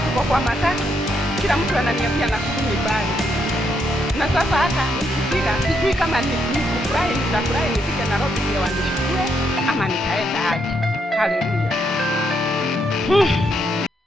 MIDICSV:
0, 0, Header, 1, 8, 480
1, 0, Start_track
1, 0, Tempo, 607287
1, 369, Time_signature, 6, 3, 24, 8
1, 10959, End_track
2, 0, Start_track
2, 0, Title_t, "Lead electric guitar"
2, 0, Program_c, 0, 29
2, 0, Note_on_c, 0, 75, 89
2, 330, Note_off_c, 0, 75, 0
2, 1342, Note_on_c, 0, 74, 69
2, 1578, Note_on_c, 0, 79, 82
2, 1581, Note_off_c, 0, 74, 0
2, 1814, Note_on_c, 0, 77, 86
2, 1819, Note_off_c, 0, 79, 0
2, 2258, Note_off_c, 0, 77, 0
2, 2295, Note_on_c, 0, 81, 99
2, 2532, Note_on_c, 0, 77, 82
2, 2537, Note_off_c, 0, 81, 0
2, 3217, Note_off_c, 0, 77, 0
2, 4208, Note_on_c, 0, 72, 83
2, 4455, Note_off_c, 0, 72, 0
2, 4465, Note_on_c, 0, 76, 89
2, 4680, Note_off_c, 0, 76, 0
2, 4700, Note_on_c, 0, 75, 93
2, 5143, Note_off_c, 0, 75, 0
2, 5182, Note_on_c, 0, 77, 101
2, 5400, Note_off_c, 0, 77, 0
2, 5423, Note_on_c, 0, 69, 78
2, 6106, Note_off_c, 0, 69, 0
2, 6851, Note_on_c, 0, 72, 106
2, 7541, Note_off_c, 0, 72, 0
2, 7574, Note_on_c, 0, 81, 109
2, 8022, Note_off_c, 0, 81, 0
2, 8321, Note_on_c, 0, 77, 92
2, 8551, Note_off_c, 0, 77, 0
2, 8561, Note_on_c, 0, 77, 92
2, 8785, Note_off_c, 0, 77, 0
2, 8788, Note_on_c, 0, 76, 89
2, 9019, Note_off_c, 0, 76, 0
2, 9023, Note_on_c, 0, 77, 100
2, 9253, Note_off_c, 0, 77, 0
2, 9256, Note_on_c, 0, 74, 93
2, 9480, Note_on_c, 0, 72, 86
2, 9501, Note_off_c, 0, 74, 0
2, 9728, Note_on_c, 0, 74, 95
2, 9733, Note_off_c, 0, 72, 0
2, 10237, Note_off_c, 0, 74, 0
2, 10443, Note_on_c, 0, 81, 97
2, 10893, Note_off_c, 0, 81, 0
2, 10959, End_track
3, 0, Start_track
3, 0, Title_t, "String machine"
3, 0, Program_c, 1, 50
3, 7583, Note_on_c, 1, 74, 97
3, 7584, Note_on_c, 1, 62, 79
3, 7585, Note_on_c, 1, 69, 80
3, 7586, Note_on_c, 1, 53, 93
3, 10959, Note_off_c, 1, 53, 0
3, 10959, Note_off_c, 1, 62, 0
3, 10959, Note_off_c, 1, 69, 0
3, 10959, Note_off_c, 1, 74, 0
3, 10959, End_track
4, 0, Start_track
4, 0, Title_t, "Steel-string acoustic guitar"
4, 0, Program_c, 2, 25
4, 0, Note_on_c, 2, 39, 66
4, 0, Note_on_c, 2, 46, 66
4, 0, Note_on_c, 2, 55, 63
4, 0, Note_on_c, 2, 67, 69
4, 131, Note_off_c, 2, 39, 0
4, 133, Note_off_c, 2, 46, 0
4, 143, Note_on_c, 2, 46, 66
4, 372, Note_off_c, 2, 55, 0
4, 373, Note_off_c, 2, 67, 0
4, 376, Note_off_c, 2, 46, 0
4, 380, Note_on_c, 2, 43, 70
4, 625, Note_on_c, 2, 67, 70
4, 853, Note_on_c, 2, 62, 67
4, 1090, Note_on_c, 2, 55, 68
4, 1320, Note_off_c, 2, 62, 0
4, 1330, Note_on_c, 2, 62, 61
4, 1566, Note_off_c, 2, 55, 0
4, 1571, Note_off_c, 2, 43, 0
4, 1575, Note_on_c, 2, 55, 66
4, 1807, Note_off_c, 2, 62, 0
4, 1810, Note_off_c, 2, 55, 0
4, 1814, Note_off_c, 2, 67, 0
4, 10959, End_track
5, 0, Start_track
5, 0, Title_t, "Distorted electric guitar"
5, 0, Program_c, 3, 30
5, 0, Note_on_c, 3, 39, 86
5, 0, Note_on_c, 3, 46, 81
5, 0, Note_on_c, 3, 51, 96
5, 355, Note_off_c, 3, 39, 0
5, 360, Note_off_c, 3, 46, 0
5, 360, Note_off_c, 3, 51, 0
5, 377, Note_on_c, 3, 43, 86
5, 380, Note_on_c, 3, 50, 96
5, 384, Note_on_c, 3, 55, 96
5, 843, Note_off_c, 3, 43, 0
5, 850, Note_off_c, 3, 50, 0
5, 852, Note_off_c, 3, 55, 0
5, 853, Note_on_c, 3, 43, 80
5, 859, Note_on_c, 3, 50, 75
5, 862, Note_on_c, 3, 55, 88
5, 1085, Note_off_c, 3, 43, 0
5, 1091, Note_off_c, 3, 50, 0
5, 1092, Note_off_c, 3, 55, 0
5, 1095, Note_on_c, 3, 43, 94
5, 1100, Note_on_c, 3, 50, 91
5, 1102, Note_on_c, 3, 55, 99
5, 1322, Note_off_c, 3, 43, 0
5, 1327, Note_off_c, 3, 50, 0
5, 1330, Note_off_c, 3, 55, 0
5, 1332, Note_on_c, 3, 43, 79
5, 1336, Note_on_c, 3, 50, 80
5, 1340, Note_on_c, 3, 55, 82
5, 1794, Note_off_c, 3, 43, 0
5, 1796, Note_off_c, 3, 50, 0
5, 1798, Note_off_c, 3, 55, 0
5, 1810, Note_on_c, 3, 38, 88
5, 1818, Note_on_c, 3, 45, 88
5, 1818, Note_on_c, 3, 50, 99
5, 2284, Note_off_c, 3, 38, 0
5, 2284, Note_off_c, 3, 45, 0
5, 2290, Note_off_c, 3, 50, 0
5, 2294, Note_on_c, 3, 38, 73
5, 2294, Note_on_c, 3, 45, 88
5, 2299, Note_on_c, 3, 50, 90
5, 2522, Note_off_c, 3, 38, 0
5, 2526, Note_off_c, 3, 45, 0
5, 2531, Note_on_c, 3, 38, 95
5, 2532, Note_off_c, 3, 50, 0
5, 2536, Note_on_c, 3, 45, 101
5, 2541, Note_on_c, 3, 50, 108
5, 2762, Note_off_c, 3, 38, 0
5, 2762, Note_off_c, 3, 45, 0
5, 2768, Note_off_c, 3, 50, 0
5, 2771, Note_on_c, 3, 38, 87
5, 2772, Note_on_c, 3, 45, 78
5, 2777, Note_on_c, 3, 50, 83
5, 3234, Note_off_c, 3, 38, 0
5, 3234, Note_off_c, 3, 45, 0
5, 3237, Note_off_c, 3, 50, 0
5, 3250, Note_on_c, 3, 48, 85
5, 3251, Note_on_c, 3, 55, 101
5, 3259, Note_on_c, 3, 60, 106
5, 3721, Note_off_c, 3, 48, 0
5, 3728, Note_off_c, 3, 60, 0
5, 3730, Note_off_c, 3, 55, 0
5, 3731, Note_on_c, 3, 48, 74
5, 3733, Note_on_c, 3, 55, 80
5, 3738, Note_on_c, 3, 60, 92
5, 3952, Note_off_c, 3, 48, 0
5, 3962, Note_off_c, 3, 60, 0
5, 3962, Note_on_c, 3, 48, 97
5, 3964, Note_off_c, 3, 55, 0
5, 3967, Note_on_c, 3, 55, 105
5, 3972, Note_on_c, 3, 60, 102
5, 4195, Note_off_c, 3, 48, 0
5, 4202, Note_off_c, 3, 60, 0
5, 4204, Note_off_c, 3, 55, 0
5, 4204, Note_on_c, 3, 48, 78
5, 4207, Note_on_c, 3, 55, 80
5, 4212, Note_on_c, 3, 60, 97
5, 4672, Note_off_c, 3, 48, 0
5, 4676, Note_off_c, 3, 60, 0
5, 4685, Note_off_c, 3, 55, 0
5, 4687, Note_on_c, 3, 39, 90
5, 4688, Note_on_c, 3, 46, 95
5, 4696, Note_on_c, 3, 51, 110
5, 5156, Note_off_c, 3, 39, 0
5, 5162, Note_off_c, 3, 46, 0
5, 5164, Note_off_c, 3, 51, 0
5, 5166, Note_on_c, 3, 39, 78
5, 5172, Note_on_c, 3, 46, 88
5, 5174, Note_on_c, 3, 51, 85
5, 5393, Note_off_c, 3, 39, 0
5, 5402, Note_off_c, 3, 46, 0
5, 5403, Note_off_c, 3, 51, 0
5, 5403, Note_on_c, 3, 39, 94
5, 5411, Note_on_c, 3, 46, 103
5, 5413, Note_on_c, 3, 51, 107
5, 5641, Note_off_c, 3, 39, 0
5, 5649, Note_off_c, 3, 46, 0
5, 5650, Note_off_c, 3, 51, 0
5, 5650, Note_on_c, 3, 39, 80
5, 5658, Note_on_c, 3, 46, 83
5, 5659, Note_on_c, 3, 51, 99
5, 6117, Note_off_c, 3, 39, 0
5, 6121, Note_off_c, 3, 46, 0
5, 6121, Note_off_c, 3, 51, 0
5, 6129, Note_on_c, 3, 43, 99
5, 6130, Note_on_c, 3, 50, 97
5, 6138, Note_on_c, 3, 55, 104
5, 6601, Note_off_c, 3, 43, 0
5, 6606, Note_off_c, 3, 50, 0
5, 6611, Note_on_c, 3, 43, 75
5, 6614, Note_off_c, 3, 55, 0
5, 6615, Note_on_c, 3, 50, 95
5, 6623, Note_on_c, 3, 55, 85
5, 6837, Note_off_c, 3, 43, 0
5, 6840, Note_off_c, 3, 50, 0
5, 6844, Note_off_c, 3, 55, 0
5, 6848, Note_on_c, 3, 41, 100
5, 6855, Note_on_c, 3, 48, 93
5, 6859, Note_on_c, 3, 53, 97
5, 7082, Note_off_c, 3, 41, 0
5, 7089, Note_off_c, 3, 53, 0
5, 7090, Note_off_c, 3, 48, 0
5, 7092, Note_on_c, 3, 41, 77
5, 7098, Note_on_c, 3, 53, 95
5, 7100, Note_on_c, 3, 48, 81
5, 7558, Note_off_c, 3, 41, 0
5, 7562, Note_off_c, 3, 48, 0
5, 7562, Note_off_c, 3, 53, 0
5, 7585, Note_on_c, 3, 38, 107
5, 7590, Note_on_c, 3, 45, 101
5, 7692, Note_off_c, 3, 38, 0
5, 7695, Note_off_c, 3, 45, 0
5, 7701, Note_on_c, 3, 38, 70
5, 7703, Note_on_c, 3, 45, 67
5, 7808, Note_off_c, 3, 45, 0
5, 7814, Note_off_c, 3, 38, 0
5, 7817, Note_on_c, 3, 45, 90
5, 7823, Note_on_c, 3, 52, 116
5, 7824, Note_on_c, 3, 57, 121
5, 8048, Note_off_c, 3, 45, 0
5, 8051, Note_off_c, 3, 52, 0
5, 8052, Note_off_c, 3, 57, 0
5, 8055, Note_on_c, 3, 48, 84
5, 8064, Note_on_c, 3, 55, 98
5, 8166, Note_off_c, 3, 55, 0
5, 8167, Note_off_c, 3, 48, 0
5, 8170, Note_on_c, 3, 50, 95
5, 8175, Note_on_c, 3, 57, 106
5, 8285, Note_off_c, 3, 50, 0
5, 8287, Note_off_c, 3, 57, 0
5, 8297, Note_on_c, 3, 38, 69
5, 8300, Note_on_c, 3, 45, 75
5, 8401, Note_off_c, 3, 38, 0
5, 8405, Note_off_c, 3, 45, 0
5, 8411, Note_on_c, 3, 38, 77
5, 8415, Note_on_c, 3, 45, 78
5, 8604, Note_off_c, 3, 38, 0
5, 8606, Note_off_c, 3, 45, 0
5, 9019, Note_on_c, 3, 38, 69
5, 9020, Note_on_c, 3, 45, 78
5, 9208, Note_off_c, 3, 38, 0
5, 9208, Note_off_c, 3, 45, 0
5, 9252, Note_on_c, 3, 38, 100
5, 9253, Note_on_c, 3, 45, 115
5, 9261, Note_on_c, 3, 50, 118
5, 9963, Note_off_c, 3, 38, 0
5, 9964, Note_off_c, 3, 45, 0
5, 9967, Note_on_c, 3, 41, 96
5, 9969, Note_off_c, 3, 50, 0
5, 9973, Note_on_c, 3, 48, 109
5, 10082, Note_off_c, 3, 41, 0
5, 10085, Note_off_c, 3, 48, 0
5, 10089, Note_on_c, 3, 38, 74
5, 10090, Note_on_c, 3, 45, 73
5, 10191, Note_off_c, 3, 38, 0
5, 10198, Note_off_c, 3, 45, 0
5, 10200, Note_on_c, 3, 38, 93
5, 10208, Note_on_c, 3, 45, 112
5, 10317, Note_off_c, 3, 38, 0
5, 10320, Note_off_c, 3, 45, 0
5, 10326, Note_on_c, 3, 38, 69
5, 10329, Note_on_c, 3, 45, 86
5, 10427, Note_off_c, 3, 38, 0
5, 10435, Note_off_c, 3, 45, 0
5, 10437, Note_on_c, 3, 38, 93
5, 10444, Note_on_c, 3, 45, 115
5, 10549, Note_off_c, 3, 38, 0
5, 10550, Note_off_c, 3, 45, 0
5, 10558, Note_on_c, 3, 38, 65
5, 10559, Note_on_c, 3, 45, 78
5, 10668, Note_off_c, 3, 45, 0
5, 10675, Note_off_c, 3, 38, 0
5, 10678, Note_on_c, 3, 45, 107
5, 10682, Note_on_c, 3, 52, 104
5, 10684, Note_on_c, 3, 57, 114
5, 10916, Note_off_c, 3, 45, 0
5, 10918, Note_off_c, 3, 52, 0
5, 10919, Note_off_c, 3, 57, 0
5, 10922, Note_on_c, 3, 48, 86
5, 10927, Note_on_c, 3, 55, 106
5, 10959, Note_off_c, 3, 48, 0
5, 10959, Note_off_c, 3, 55, 0
5, 10959, End_track
6, 0, Start_track
6, 0, Title_t, "Picked electric bass"
6, 0, Program_c, 4, 34
6, 137, Note_on_c, 4, 30, 84
6, 294, Note_off_c, 4, 30, 0
6, 369, Note_on_c, 4, 31, 91
6, 529, Note_off_c, 4, 31, 0
6, 619, Note_on_c, 4, 31, 80
6, 776, Note_off_c, 4, 31, 0
6, 855, Note_on_c, 4, 31, 86
6, 1013, Note_off_c, 4, 31, 0
6, 1098, Note_on_c, 4, 31, 83
6, 1254, Note_off_c, 4, 31, 0
6, 1333, Note_on_c, 4, 38, 84
6, 1491, Note_off_c, 4, 38, 0
6, 1574, Note_on_c, 4, 28, 82
6, 1731, Note_off_c, 4, 28, 0
6, 1805, Note_on_c, 4, 26, 88
6, 1966, Note_off_c, 4, 26, 0
6, 2051, Note_on_c, 4, 26, 80
6, 2209, Note_off_c, 4, 26, 0
6, 2292, Note_on_c, 4, 33, 87
6, 2450, Note_off_c, 4, 33, 0
6, 2523, Note_on_c, 4, 26, 89
6, 2685, Note_off_c, 4, 26, 0
6, 2763, Note_on_c, 4, 33, 84
6, 2925, Note_off_c, 4, 33, 0
6, 3009, Note_on_c, 4, 26, 82
6, 3168, Note_off_c, 4, 26, 0
6, 3240, Note_on_c, 4, 36, 93
6, 3403, Note_off_c, 4, 36, 0
6, 3481, Note_on_c, 4, 36, 82
6, 3644, Note_off_c, 4, 36, 0
6, 3722, Note_on_c, 4, 36, 91
6, 3884, Note_off_c, 4, 36, 0
6, 3962, Note_on_c, 4, 36, 88
6, 4125, Note_off_c, 4, 36, 0
6, 4205, Note_on_c, 4, 31, 88
6, 4366, Note_off_c, 4, 31, 0
6, 4448, Note_on_c, 4, 28, 85
6, 4609, Note_off_c, 4, 28, 0
6, 4682, Note_on_c, 4, 27, 92
6, 4845, Note_off_c, 4, 27, 0
6, 4926, Note_on_c, 4, 27, 80
6, 5087, Note_off_c, 4, 27, 0
6, 5172, Note_on_c, 4, 34, 97
6, 5332, Note_off_c, 4, 34, 0
6, 5407, Note_on_c, 4, 27, 90
6, 5569, Note_off_c, 4, 27, 0
6, 5645, Note_on_c, 4, 34, 86
6, 5808, Note_off_c, 4, 34, 0
6, 5886, Note_on_c, 4, 27, 91
6, 6049, Note_off_c, 4, 27, 0
6, 6130, Note_on_c, 4, 31, 100
6, 6291, Note_off_c, 4, 31, 0
6, 6367, Note_on_c, 4, 31, 90
6, 6529, Note_off_c, 4, 31, 0
6, 6607, Note_on_c, 4, 31, 91
6, 6847, Note_off_c, 4, 31, 0
6, 6847, Note_on_c, 4, 29, 91
6, 7010, Note_off_c, 4, 29, 0
6, 7094, Note_on_c, 4, 36, 83
6, 7254, Note_off_c, 4, 36, 0
6, 7342, Note_on_c, 4, 29, 91
6, 7499, Note_off_c, 4, 29, 0
6, 10959, End_track
7, 0, Start_track
7, 0, Title_t, "Muted distorted electric guitar strokes"
7, 8651, Note_on_c, 9, 29, 61
7, 8730, Note_off_c, 9, 29, 0
7, 10959, End_track
8, 0, Start_track
8, 0, Title_t, "Drums"
8, 140, Note_on_c, 9, 51, 69
8, 219, Note_off_c, 9, 51, 0
8, 371, Note_on_c, 9, 51, 96
8, 372, Note_on_c, 9, 36, 97
8, 450, Note_off_c, 9, 51, 0
8, 451, Note_off_c, 9, 36, 0
8, 616, Note_on_c, 9, 51, 72
8, 695, Note_off_c, 9, 51, 0
8, 848, Note_on_c, 9, 51, 73
8, 927, Note_off_c, 9, 51, 0
8, 1088, Note_on_c, 9, 51, 91
8, 1092, Note_on_c, 9, 38, 104
8, 1167, Note_off_c, 9, 51, 0
8, 1171, Note_off_c, 9, 38, 0
8, 1330, Note_on_c, 9, 51, 66
8, 1410, Note_off_c, 9, 51, 0
8, 1566, Note_on_c, 9, 51, 65
8, 1645, Note_off_c, 9, 51, 0
8, 1804, Note_on_c, 9, 49, 84
8, 1805, Note_on_c, 9, 36, 101
8, 1883, Note_off_c, 9, 49, 0
8, 1884, Note_off_c, 9, 36, 0
8, 2042, Note_on_c, 9, 51, 67
8, 2121, Note_off_c, 9, 51, 0
8, 2278, Note_on_c, 9, 51, 69
8, 2357, Note_off_c, 9, 51, 0
8, 2519, Note_on_c, 9, 51, 89
8, 2523, Note_on_c, 9, 38, 106
8, 2598, Note_off_c, 9, 51, 0
8, 2602, Note_off_c, 9, 38, 0
8, 2759, Note_on_c, 9, 51, 65
8, 2838, Note_off_c, 9, 51, 0
8, 3003, Note_on_c, 9, 51, 67
8, 3082, Note_off_c, 9, 51, 0
8, 3237, Note_on_c, 9, 51, 88
8, 3242, Note_on_c, 9, 36, 108
8, 3316, Note_off_c, 9, 51, 0
8, 3321, Note_off_c, 9, 36, 0
8, 3480, Note_on_c, 9, 51, 73
8, 3559, Note_off_c, 9, 51, 0
8, 3716, Note_on_c, 9, 51, 71
8, 3795, Note_off_c, 9, 51, 0
8, 3958, Note_on_c, 9, 51, 91
8, 3963, Note_on_c, 9, 38, 115
8, 4037, Note_off_c, 9, 51, 0
8, 4042, Note_off_c, 9, 38, 0
8, 4202, Note_on_c, 9, 51, 72
8, 4281, Note_off_c, 9, 51, 0
8, 4441, Note_on_c, 9, 51, 70
8, 4520, Note_off_c, 9, 51, 0
8, 4683, Note_on_c, 9, 36, 106
8, 4683, Note_on_c, 9, 51, 94
8, 4762, Note_off_c, 9, 36, 0
8, 4762, Note_off_c, 9, 51, 0
8, 4924, Note_on_c, 9, 51, 74
8, 5003, Note_off_c, 9, 51, 0
8, 5170, Note_on_c, 9, 51, 70
8, 5249, Note_off_c, 9, 51, 0
8, 5410, Note_on_c, 9, 51, 96
8, 5415, Note_on_c, 9, 38, 113
8, 5489, Note_off_c, 9, 51, 0
8, 5494, Note_off_c, 9, 38, 0
8, 5653, Note_on_c, 9, 51, 64
8, 5732, Note_off_c, 9, 51, 0
8, 5893, Note_on_c, 9, 51, 65
8, 5972, Note_off_c, 9, 51, 0
8, 6128, Note_on_c, 9, 36, 104
8, 6128, Note_on_c, 9, 51, 91
8, 6207, Note_off_c, 9, 36, 0
8, 6207, Note_off_c, 9, 51, 0
8, 6366, Note_on_c, 9, 51, 74
8, 6445, Note_off_c, 9, 51, 0
8, 6609, Note_on_c, 9, 51, 69
8, 6688, Note_off_c, 9, 51, 0
8, 6846, Note_on_c, 9, 51, 90
8, 6851, Note_on_c, 9, 38, 115
8, 6925, Note_off_c, 9, 51, 0
8, 6930, Note_off_c, 9, 38, 0
8, 7088, Note_on_c, 9, 51, 65
8, 7167, Note_off_c, 9, 51, 0
8, 7326, Note_on_c, 9, 51, 69
8, 7406, Note_off_c, 9, 51, 0
8, 10959, End_track
0, 0, End_of_file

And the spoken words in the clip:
tuko kwa matatu. Kila mtu ananiambia nakuru ni bali na sasa hata nikipiga sijui kama nikufurahi ni nitafurahi nifike nairobi ndio wanishukue ama nitaenda aje? Haleluya. Hmm.